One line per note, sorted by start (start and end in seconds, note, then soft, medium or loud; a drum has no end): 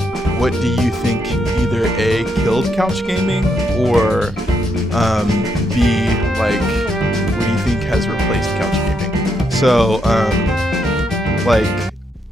0.00 0.53 G4 medium
0.12 0.19 A#3 medium
0.12 0.20 D4 medium
0.12 0.20 F4 medium
0.12 0.20 A4 medium
0.12 muted fingered electric bass stroke soft
0.12 muted clean electric guitar stroke soft
0.12 snare medium
0.12 claves medium
0.12 shekere soft
0.25 0.94 F2 medium
0.25 0.40 F3 medium
0.25 0.34 F3 medium
0.25 0.39 A#3 medium
0.25 0.65 A#3 medium
0.25 0.65 D4 medium
0.25 0.39 D4 medium
0.25 0.65 F4 medium
0.25 0.65 A4 medium
0.25 kick medium
0.25 open hi-hat medium
0.25 high conga medium
0.25 low conga medium
0.25 shekere soft
0.40 0.47 F3 medium
0.40 muted clean electric guitar stroke soft
0.40 kick medium
0.40 closed hi-hat medium
0.40 shekere medium
0.51 0.61 G3 medium
0.51 0.77 A#4 medium
0.51 muted clean electric guitar stroke soft
0.51 closed hi-hat medium
0.51 high conga medium
0.51 claves medium
0.51 shekere medium
0.66 0.83 F3 medium
0.66 muted clean electric guitar stroke soft
0.77 1.27 G4 medium
0.77 muted clean electric guitar stroke soft
0.77 snare soft
0.77 closed hi-hat medium
0.77 high conga loud
0.77 shekere medium
0.92 1.46 A#3 medium
0.92 1.46 D4 medium
0.92 1.46 F4 medium
0.92 1.46 A4 medium
0.92 snare soft
0.92 closed hi-hat medium
0.92 claves medium
0.92 shekere soft
1.04 1.17 A#2 medium
1.04 1.19 F3 medium
1.04 1.21 G3 medium
1.04 1.19 A#3 medium
1.04 1.19 D4 medium
1.04 closed hi-hat medium
1.04 high conga medium
1.04 shekere loud
1.20 1.30 F3 medium
1.20 1.31 A#3 medium
1.20 1.31 D4 medium
1.30 1.54 G2 medium
1.30 1.48 F3 medium
1.30 2.06 A#4 medium
1.30 muted clean electric guitar stroke soft
1.30 kick medium
1.30 closed hi-hat medium
1.30 high conga medium
1.30 low conga medium
1.30 claves medium
1.30 shekere soft
1.45 1.61 A#3 soft
1.45 1.60 D4 medium
1.45 kick medium
1.45 snare medium
1.45 closed hi-hat medium
1.45 shekere medium
1.57 1.80 G2 medium
1.57 1.74 D3 medium
1.57 kick loud
1.57 closed hi-hat medium
1.57 shekere medium
1.73 muted clean electric guitar stroke soft
1.84 1.93 F3 medium
1.84 1.99 F3 medium
1.84 2.00 A#3 medium
1.84 1.99 A#3 medium
1.84 2.01 D4 medium
1.84 1.98 D4 loud
1.84 2.01 F4 medium
1.84 2.01 G4 medium
1.84 kick medium
1.84 snare medium
1.84 closed hi-hat soft
1.84 high conga medium
1.84 claves medium
1.98 2.08 G2 medium
1.98 2.15 D3 medium
1.98 muted clean electric guitar stroke soft
1.98 snare soft
2.10 2.72 A#3 medium
2.10 2.72 D4 medium
2.10 2.72 F4 medium
2.10 2.73 G4 medium
2.10 2.67 A#4 medium
2.10 closed hi-hat medium
2.10 shekere medium
2.25 muted clean electric guitar stroke soft
2.25 muted fingered electric bass stroke soft
2.25 snare medium
2.25 claves medium
2.25 shekere soft
2.36 2.51 F3 medium
2.36 2.46 F3 medium
2.36 3.18 G3 loud
2.36 2.50 A#3 medium
2.36 2.49 D4 medium
2.36 kick medium
2.36 open hi-hat medium
2.36 high conga medium
2.36 low conga medium
2.36 shekere soft
2.51 2.59 F3 medium
2.51 muted clean electric guitar stroke soft
2.51 closed hi-hat medium
2.51 shekere medium
2.62 2.72 G3 medium
2.62 2.89 D5 loud
2.62 muted clean electric guitar stroke soft
2.62 closed hi-hat medium
2.62 high conga medium
2.62 claves medium
2.62 shekere medium
2.76 2.95 F3 medium
2.76 muted clean electric guitar stroke soft
2.88 3.39 A#4 medium
2.88 muted clean electric guitar stroke soft
2.88 closed hi-hat soft
2.88 high conga loud
2.88 shekere loud
3.04 claves medium
3.04 shekere soft
3.15 3.30 F3 medium
3.15 3.33 G3 medium
3.15 3.29 A#3 medium
3.15 3.28 D4 medium
3.15 closed hi-hat medium
3.15 high conga medium
3.15 shekere loud
3.30 3.53 C3 medium
3.30 3.40 F3 soft
3.30 3.40 A#3 medium
3.30 3.40 D4 medium
3.41 3.60 F3 medium
3.41 3.66 A#3 medium
3.41 3.66 D4 medium
3.41 3.66 F4 medium
3.41 3.66 A#4 medium
3.41 4.19 D5 loud
3.41 muted clean electric guitar stroke soft
3.41 kick medium
3.41 open hi-hat medium
3.41 low conga medium
3.41 claves medium
3.41 shekere soft
3.56 3.68 G3 medium
3.56 3.72 A#3 soft
3.56 3.72 D4 medium
3.56 kick medium
3.56 snare medium
3.56 shekere medium
3.68 4.05 G2 loud
3.68 3.86 D3 medium
3.68 kick medium
3.68 closed hi-hat medium
3.68 low conga medium
3.68 shekere medium
3.83 4.14 A#3 medium
3.83 4.14 D4 medium
3.83 4.14 F4 medium
3.83 4.14 A4 medium
3.83 muted clean electric guitar stroke medium
3.83 snare soft
3.94 4.11 F3 medium
3.94 4.05 F3 medium
3.94 4.09 A#3 medium
3.94 4.08 D4 medium
3.94 kick medium
3.94 snare medium
3.94 closed hi-hat soft
3.94 high conga loud
3.94 claves medium
4.09 4.34 G2 medium
4.09 4.27 D3 medium
4.09 muted clean electric guitar stroke soft
4.09 closed hi-hat soft
4.21 closed hi-hat medium
4.21 shekere medium
4.36 4.43 A#3 medium
4.36 4.44 D4 medium
4.36 4.44 F4 medium
4.36 4.44 A4 loud
4.36 muted clean electric guitar stroke medium
4.36 muted fingered electric bass stroke soft
4.36 snare medium
4.36 claves medium
4.36 shekere soft
4.47 5.17 F2 medium
4.47 4.63 F3 medium
4.47 4.58 F3 medium
4.47 4.88 A#3 loud
4.47 4.62 A#3 medium
4.47 4.87 D4 loud
4.47 4.62 D4 medium
4.47 4.88 F4 medium
4.47 4.88 A4 loud
4.47 kick medium
4.47 snare soft
4.47 open hi-hat medium
4.47 high conga medium
4.47 low conga medium
4.47 shekere soft
4.63 4.71 F3 medium
4.63 muted clean electric guitar stroke soft
4.63 kick medium
4.63 closed hi-hat medium
4.63 shekere medium
4.74 4.85 F3 medium
4.74 muted clean electric guitar stroke soft
4.74 snare soft
4.74 high conga medium
4.74 claves medium
4.74 shekere medium
4.89 5.07 F3 medium
4.89 muted clean electric guitar stroke medium
4.89 snare soft
5.01 muted clean electric guitar stroke soft
5.01 snare medium
5.01 high conga loud
5.01 shekere medium
5.16 5.70 A#3 medium
5.16 5.70 D4 medium
5.16 5.70 F4 medium
5.16 5.70 A4 medium
5.16 snare medium
5.16 claves medium
5.16 shekere soft
5.28 5.41 A#2 loud
5.28 5.43 F3 medium
5.28 5.46 G3 medium
5.28 5.42 A#3 medium
5.28 5.42 D4 medium
5.28 snare medium
5.28 high conga medium
5.28 shekere medium
5.43 5.54 F3 medium
5.43 5.54 A#3 medium
5.43 5.54 D4 medium
5.43 snare medium
5.54 5.77 G2 medium
5.54 5.72 F3 medium
5.54 muted clean electric guitar stroke soft
5.54 snare medium
5.54 high conga medium
5.54 low conga medium
5.54 claves medium
5.54 shekere soft
5.70 5.81 A#3 medium
5.70 5.82 D4 medium
5.70 snare medium
5.70 shekere medium
5.81 6.17 G2 loud
5.81 5.97 F3 medium
5.81 5.98 G3 medium
5.81 6.27 G3 medium
5.81 5.97 A#3 medium
5.81 5.96 D4 medium
5.81 6.24 G4 loud
5.81 kick loud
5.81 closed hi-hat medium
5.81 low conga medium
5.81 shekere medium
5.95 muted clean electric guitar stroke soft
5.95 high conga medium
5.95 shekere soft
6.07 6.25 F3 medium
6.07 6.31 A#3 medium
6.07 6.25 A#3 loud
6.07 6.31 D4 medium
6.07 6.26 D4 medium
6.07 6.31 F4 medium
6.07 6.31 A4 medium
6.07 kick medium
6.07 snare soft
6.07 closed hi-hat medium
6.07 high conga medium
6.07 claves medium
6.07 shekere medium
6.22 6.46 F2 medium
6.22 6.66 C4 medium
6.22 6.62 C5 loud
6.22 kick medium
6.22 shekere soft
6.35 closed hi-hat medium
6.35 shekere medium
6.47 6.57 F3 medium
6.47 6.78 A#3 medium
6.47 6.79 D4 medium
6.47 6.79 F4 medium
6.47 6.79 A4 medium
6.47 muted fingered electric bass stroke soft
6.47 snare medium
6.47 high conga medium
6.47 claves medium
6.47 shekere soft
6.60 6.73 D2 loud
6.60 6.78 G3 medium
6.60 6.74 D4 medium
6.60 6.91 A#4 loud
6.60 open hi-hat medium
6.60 high conga medium
6.60 shekere medium
6.65 6.91 A#3 medium
6.76 muted clean electric guitar stroke soft
6.76 kick medium
6.76 snare soft
6.76 closed hi-hat medium
6.76 shekere soft
6.87 6.97 F3 medium
6.87 7.30 G3 medium
6.87 7.30 G4 loud
6.87 muted clean electric guitar stroke soft
6.87 muted fingered electric bass stroke soft
6.87 snare soft
6.87 closed hi-hat medium
6.87 claves medium
6.87 shekere medium
7.00 7.35 G2 medium
7.00 7.10 D#3 medium
7.00 7.12 F3 medium
7.00 7.54 A#3 medium
7.00 7.14 A#3 medium
7.00 7.54 D4 medium
7.00 7.13 D4 medium
7.00 7.55 F4 medium
7.00 7.55 A4 medium
7.00 low conga medium
7.00 shekere soft
7.13 7.31 F3 medium
7.13 muted clean electric guitar stroke soft
7.13 snare medium
7.13 closed hi-hat soft
7.13 shekere medium
7.28 7.66 F3 medium
7.28 muted clean electric guitar stroke soft
7.28 kick medium
7.28 snare soft
7.28 closed hi-hat medium
7.28 high conga loud
7.28 claves medium
7.28 shekere soft
7.32 7.66 F4 medium
7.39 7.76 G2 medium
7.39 7.55 F3 medium
7.39 7.53 A#3 medium
7.39 7.53 D4 medium
7.39 closed hi-hat medium
7.39 high conga medium
7.39 shekere loud
7.54 7.62 G3 medium
7.54 muted clean electric guitar stroke soft
7.54 snare medium
7.54 shekere soft
7.65 7.84 D3 medium
7.65 9.76 G3 medium
7.65 9.75 G4 loud
7.65 muted clean electric guitar stroke soft
7.65 kick medium
7.65 snare soft
7.65 closed hi-hat soft
7.65 claves medium
7.65 shekere medium
7.81 7.91 D2 medium
7.81 shekere soft
7.93 8.16 A#2 loud
7.93 8.10 G3 medium
7.93 8.02 A#3 medium
7.93 8.02 D4 medium
7.93 8.01 F4 medium
7.93 8.01 A#4 medium
7.93 kick medium
7.93 closed hi-hat medium
7.93 low conga medium
7.93 shekere medium
8.07 8.68 A#3 medium
8.07 8.68 D4 medium
8.07 8.69 F4 medium
8.07 8.69 C5 medium
8.07 muted clean electric guitar stroke soft
8.07 shekere soft
8.18 8.36 F3 medium
8.18 8.37 F3 medium
8.18 8.36 A#3 medium
8.18 8.37 D4 medium
8.18 muted fingered electric bass stroke soft
8.18 kick medium
8.18 snare soft
8.18 closed hi-hat medium
8.18 high conga loud
8.18 claves medium
8.18 shekere medium
8.34 8.57 G2 medium
8.34 kick medium
8.34 closed hi-hat medium
8.34 low conga medium
8.34 shekere soft
8.45 closed hi-hat medium
8.45 shekere medium
8.60 8.69 F3 medium
8.60 muted clean electric guitar stroke soft
8.60 snare medium
8.60 high conga medium
8.60 claves medium
8.60 shekere soft
8.72 8.96 D2 loud
8.72 8.87 F3 medium
8.72 8.90 G3 medium
8.72 8.86 D4 medium
8.72 8.97 A#5 medium
8.72 open hi-hat medium
8.72 high conga medium
8.72 shekere medium
8.87 muted clean electric guitar stroke soft
8.87 kick medium
8.87 closed hi-hat medium
8.87 shekere soft
8.99 9.09 F3 medium
8.99 9.24 G5 medium
8.99 muted clean electric guitar stroke soft
8.99 closed hi-hat medium
8.99 claves medium
8.99 shekere loud
9.13 9.24 F3 medium
9.13 9.21 F3 medium
9.13 9.37 G3 medium
9.13 9.24 A#3 medium
9.13 9.24 D4 medium
9.13 snare soft
9.13 high conga medium
9.13 low conga medium
9.13 shekere soft
9.25 9.42 F3 medium
9.25 9.42 A#3 medium
9.25 9.42 D4 medium
9.25 9.43 F4 medium
9.25 9.43 A4 medium
9.25 9.51 F5 medium
9.25 muted clean electric guitar stroke medium
9.25 snare medium
9.25 closed hi-hat soft
9.25 shekere medium
9.39 9.63 C3 medium
9.39 muted clean electric guitar stroke medium
9.39 kick medium
9.39 high conga loud
9.39 claves medium
9.39 shekere soft
9.51 9.66 F3 medium
9.51 9.66 A#3 medium
9.51 9.99 A#3 medium
9.51 9.99 D4 medium
9.51 9.65 D4 medium
9.51 9.99 F4 medium
9.51 9.99 A4 loud
9.51 9.77 D5 medium
9.51 closed hi-hat medium
9.51 high conga medium
9.51 shekere loud
9.66 9.75 G3 medium
9.66 muted clean electric guitar stroke soft
9.66 snare medium
9.66 shekere soft
9.77 9.95 F3 medium
9.77 9.91 G3 medium
9.77 10.03 D5 medium
9.77 muted clean electric guitar stroke soft
9.77 kick medium
9.77 open hi-hat medium
9.77 claves medium
9.77 shekere medium
9.92 snare soft
9.92 closed hi-hat medium
9.92 shekere soft
10.04 10.40 G2 loud
10.04 10.22 G3 medium
10.04 10.44 G3 medium
10.04 10.43 G4 loud
10.04 kick medium
10.04 snare soft
10.04 closed hi-hat medium
10.04 low conga medium
10.04 shekere medium
10.20 muted clean electric guitar stroke soft
10.20 shekere soft
10.31 10.48 F3 medium
10.31 10.54 A#3 medium
10.31 10.49 A#3 medium
10.31 10.55 D4 medium
10.31 10.49 D4 loud
10.31 10.55 F4 medium
10.31 10.55 A4 medium
10.31 kick medium
10.31 snare soft
10.31 closed hi-hat medium
10.31 high conga loud
10.31 claves medium
10.31 shekere medium
10.46 10.69 F2 loud
10.46 10.86 C4 medium
10.46 10.85 C5 loud
10.46 kick medium
10.46 snare soft
10.46 low conga medium
10.46 shekere soft
10.57 closed hi-hat medium
10.57 shekere loud
10.72 10.80 F3 medium
10.72 11.03 A#3 medium
10.72 11.02 D4 medium
10.72 11.03 F4 medium
10.72 11.03 A4 medium
10.72 muted fingered electric bass stroke soft
10.72 snare medium
10.72 claves medium
10.72 shekere soft
10.83 10.97 D2 loud
10.83 10.99 F3 medium
10.83 11.00 G3 medium
10.83 10.97 A#3 medium
10.83 11.10 A#3 medium
10.83 10.97 D4 medium
10.83 11.09 A#4 loud
10.83 open hi-hat medium
10.83 high conga medium
10.83 shekere medium
10.98 muted clean electric guitar stroke soft
10.98 kick medium
10.98 closed hi-hat medium
10.98 shekere soft
11.09 11.20 F3 medium
11.09 11.49 G3 medium
11.09 11.48 G4 medium
11.09 muted clean electric guitar stroke soft
11.09 muted fingered electric bass stroke soft
11.09 closed hi-hat medium
11.09 high conga medium
11.09 claves medium
11.09 shekere medium
11.25 11.59 G2 medium
11.25 11.33 D#3 medium
11.25 11.36 F3 medium
11.25 11.36 A#3 medium
11.25 11.79 A#3 medium
11.25 11.36 D4 medium
11.25 11.79 D4 medium
11.25 11.79 F4 medium
11.25 11.79 A4 medium
11.25 high conga medium
11.25 low conga medium
11.25 shekere soft
11.37 11.54 F3 medium
11.37 muted clean electric guitar stroke soft
11.37 snare medium
11.37 closed hi-hat soft
11.37 shekere medium
11.50 11.90 F3 medium
11.50 11.90 F4 medium
11.50 muted clean electric guitar stroke medium
11.50 kick medium
11.50 closed hi-hat medium
11.50 high conga loud
11.50 claves medium
11.50 shekere soft
11.63 11.90 G2 medium
11.63 11.78 F3 medium
11.63 11.76 A#3 medium
11.63 11.76 D4 medium
11.63 closed hi-hat medium
11.63 high conga medium
11.63 shekere loud
11.77 muted clean electric guitar stroke soft
11.77 snare medium
11.77 shekere soft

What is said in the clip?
what do you think either a killed couch gaming or um, b like what do you think has replaced couch gaming? So um, like